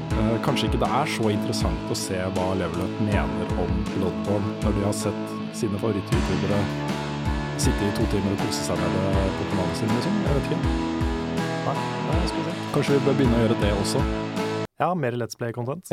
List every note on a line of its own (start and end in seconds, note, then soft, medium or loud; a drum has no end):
0.00 0.10 B2 medium
0.00 0.10 E3 medium
0.00 0.12 E3 medium
0.00 0.13 B3 medium
0.00 0.12 C#4 medium
0.00 6.09 C#4 medium
0.00 0.14 E4 medium
0.00 6.10 E5 medium
0.00 3.09 B5 medium
0.10 3.10 A2 medium
0.10 0.41 A2 loud
0.10 0.86 A2 medium
0.10 0.51 E3 medium
0.10 3.13 A3 medium
0.10 3.12 B3 medium
0.10 3.11 C#4 medium
0.10 6.09 A4 medium
0.10 kick loud
0.10 ride loud
0.14 0.50 A3 loud
0.14 3.16 E4 medium
0.48 0.79 A2 loud
0.48 0.87 E3 medium
0.48 0.88 A3 medium
0.48 ride medium
0.67 kick medium
0.85 1.17 A2 loud
0.85 1.62 A2 medium
0.85 1.26 E3 medium
0.85 1.24 A3 medium
0.85 snare loud
0.85 ride medium
1.23 1.54 A2 medium
1.23 1.64 E3 medium
1.23 1.64 A3 medium
1.23 ride medium
1.60 1.92 A2 medium
1.60 2.37 A2 medium
1.60 2.02 E3 loud
1.60 kick loud
1.60 ride medium
1.64 2.00 A3 medium
1.98 2.39 E3 medium
1.98 2.39 A3 medium
1.98 ride medium
2.36 3.12 A2 medium
2.36 2.68 A2 medium
2.36 2.77 E3 medium
2.36 snare loud
2.36 ride loud
2.40 2.75 A3 medium
2.56 snare soft
2.74 3.06 A2 medium
2.74 3.13 E3 medium
2.74 3.14 A3 medium
2.74 ride medium
3.12 3.43 A2 medium
3.12 6.11 A2 medium
3.12 3.88 A2 medium
3.12 3.52 E3 medium
3.12 6.12 A3 medium
3.12 3.50 A3 loud
3.12 6.13 B3 medium
3.12 6.13 C#4 medium
3.12 6.11 C#6 medium
3.12 kick loud
3.12 ride medium
3.16 6.13 E4 medium
3.50 3.81 A2 medium
3.50 3.89 E3 medium
3.50 3.90 A3 medium
3.50 kick medium
3.50 ride medium
3.69 kick medium
3.86 4.19 A2 medium
3.86 4.63 A2 medium
3.86 snare loud
3.86 ride medium
3.91 4.27 E3 medium
3.91 4.26 A3 medium
4.25 4.56 A2 medium
4.25 4.64 E3 medium
4.25 4.65 A3 medium
4.25 ride medium
4.62 4.94 A2 medium
4.62 5.37 A2 medium
4.62 5.02 E3 medium
4.62 kick loud
4.62 ride loud
4.66 5.00 A3 medium
5.00 5.31 A2 medium
5.00 5.39 E3 medium
5.00 5.39 A3 medium
5.00 ride medium
5.38 6.11 A2 medium
5.38 5.77 E3 medium
5.38 5.76 A3 medium
5.77 6.13 E3 medium
5.77 6.12 A3 medium
6.12 6.50 D2 loud
6.12 6.88 D3 loud
6.12 6.89 D3 loud
6.12 6.89 A3 medium
6.12 6.87 A3 medium
6.12 9.11 D4 medium
6.12 6.90 D4 loud
6.12 6.51 D4 medium
6.12 6.49 E4 medium
6.12 6.51 F4 medium
6.12 14.65 E5 medium
6.12 9.11 A5 medium
6.12 kick loud
6.12 crash loud
6.12 crash medium
6.50 6.88 D2 medium
6.50 6.88 D4 medium
6.50 6.90 E4 medium
6.50 6.89 F4 medium
6.50 crash medium
6.69 tambourine medium
6.88 7.25 D2 medium
6.88 7.62 D3 medium
6.88 7.63 A3 medium
6.88 7.27 D4 medium
6.88 7.64 D4 medium
6.88 7.25 E4 medium
6.88 7.26 F4 medium
6.88 snare loud
6.88 tambourine medium
6.88 crash medium
7.08 snare soft
7.25 7.62 D2 medium
7.25 7.64 D4 medium
7.25 7.66 E4 medium
7.25 7.65 F4 medium
7.25 kick medium
7.25 tambourine medium
7.25 crash medium
7.63 8.00 D2 medium
7.63 8.37 D3 medium
7.63 8.39 D3 medium
7.63 8.01 A3 loud
7.63 8.36 A3 loud
7.63 7.99 D4 loud
7.63 8.03 D4 loud
7.63 8.00 E4 loud
7.63 8.01 F4 loud
7.63 kick loud
7.63 crash medium
8.00 8.37 D2 medium
8.00 8.39 A3 medium
8.00 8.40 D4 medium
8.00 8.38 D4 medium
8.00 8.40 E4 medium
8.00 8.39 F4 medium
8.00 kick medium
8.00 tambourine medium
8.00 crash medium
8.20 tambourine soft
8.37 9.11 D3 medium
8.37 8.76 D3 medium
8.37 9.11 A3 medium
8.37 9.12 A3 medium
8.37 8.78 D4 medium
8.37 9.13 D4 medium
8.37 8.76 E4 medium
8.37 8.77 F4 medium
8.37 snare loud
8.37 tambourine medium
8.37 crash medium
8.58 tambourine soft
8.76 9.13 A2 loud
8.76 9.13 D3 medium
8.76 9.12 A3 medium
8.76 9.13 D4 medium
8.76 9.15 E4 medium
8.76 9.12 F4 medium
8.76 tambourine medium
8.76 crash medium
9.13 9.88 E2 medium
9.13 9.50 E2 loud
9.13 9.89 E2 loud
9.13 9.90 B2 loud
9.13 10.64 E3 medium
9.13 9.91 E3 loud
9.13 9.52 G#3 loud
9.13 9.51 B3 medium
9.13 12.10 C#4 medium
9.13 9.52 C#4 medium
9.13 9.50 E4 loud
9.13 12.09 G#4 medium
9.13 12.10 B5 medium
9.13 kick loud
9.13 crash medium
9.50 9.87 E2 medium
9.50 9.87 G#3 medium
9.50 9.90 B3 medium
9.50 9.89 C#4 medium
9.50 9.91 E4 medium
9.50 crash medium
9.88 10.25 E2 loud
9.88 10.62 E2 medium
9.88 10.63 B2 medium
9.88 10.65 E3 medium
9.88 10.27 G#3 medium
9.88 10.26 B3 medium
9.88 10.27 C#4 medium
9.88 10.26 E4 medium
9.88 snare loud
9.88 tambourine medium
9.88 crash medium
10.26 10.62 E2 medium
10.26 10.63 G#3 medium
10.26 10.66 B3 medium
10.26 10.65 C#4 medium
10.26 10.66 E4 medium
10.26 kick medium
10.26 tambourine medium
10.26 crash medium
10.63 11.00 E2 medium
10.63 11.38 E2 loud
10.63 11.01 B2 loud
10.63 12.11 E3 loud
10.63 11.00 E3 medium
10.63 11.03 G#3 medium
10.63 11.02 B3 loud
10.63 11.03 C#4 loud
10.63 11.01 E4 loud
10.63 kick loud
10.63 crash medium
11.01 11.37 E2 medium
11.01 11.38 B2 medium
11.01 11.40 E3 medium
11.01 11.37 G#3 medium
11.01 11.40 B3 medium
11.01 11.39 C#4 medium
11.01 11.41 E4 medium
11.01 kick medium
11.01 tambourine medium
11.01 crash medium
11.20 tambourine soft
11.37 12.11 E2 medium
11.37 12.11 B2 medium
11.37 11.75 E3 medium
11.37 12.14 E3 medium
11.37 11.77 G#3 medium
11.37 11.76 B3 medium
11.37 11.77 C#4 medium
11.37 11.74 E4 medium
11.37 snare loud
11.37 tambourine loud
11.37 crash medium
11.74 12.12 B2 medium
11.74 12.14 B3 medium
11.74 12.13 C#4 medium
11.74 12.15 E4 medium
11.74 tambourine medium
11.74 crash medium
11.78 12.14 E3 medium
11.78 12.12 G#3 medium
12.12 12.91 A2 loud
12.12 12.49 A2 loud
12.12 12.87 A2 medium
12.12 14.65 E3 medium
12.12 12.88 E3 loud
12.12 12.86 A3 medium
12.12 12.88 A3 loud
12.12 12.50 B3 loud
12.12 12.52 C#4 medium
12.12 14.65 C#4 medium
12.12 12.48 E4 loud
12.12 14.65 A4 medium
12.12 14.65 B5 medium
12.12 kick loud
12.12 crash medium
12.49 12.88 B3 medium
12.49 12.87 C#4 medium
12.49 12.89 E4 medium
12.49 crash medium
12.68 tambourine medium
12.87 13.62 A2 medium
12.87 13.24 A2 medium
12.87 13.63 E3 medium
12.87 13.62 A3 medium
12.87 13.64 A3 medium
12.87 13.25 B3 medium
12.87 13.27 C#4 medium
12.87 13.24 E4 medium
12.87 snare loud
12.87 tambourine medium
12.87 crash medium
13.07 snare soft
13.24 13.61 A2 loud
13.24 13.63 B3 medium
13.24 13.62 C#4 medium
13.24 13.64 E4 medium
13.24 kick medium
13.24 tambourine medium
13.24 crash medium
13.62 14.37 A2 loud
13.62 13.98 A2 medium
13.62 14.35 A2 loud
13.62 14.00 E3 medium
13.62 14.36 A3 medium
13.62 13.98 A3 loud
13.62 13.99 B3 medium
13.62 14.00 C#4 loud
13.62 13.99 E4 loud
13.62 kick loud
13.62 crash medium
13.99 14.36 A2 medium
13.99 14.37 E3 medium
13.99 14.38 A3 medium
13.99 14.37 B3 medium
13.99 14.36 C#4 medium
13.99 14.39 E4 medium
13.99 kick medium
13.99 tambourine medium
13.99 crash medium
14.36 14.65 A2 medium
14.36 14.65 E3 medium
14.36 14.65 A3 medium
14.36 14.65 B3 medium
14.36 14.65 C#4 medium
14.36 14.65 E4 medium
14.36 snare loud
14.36 tambourine medium
14.36 crash medium
14.56 tambourine soft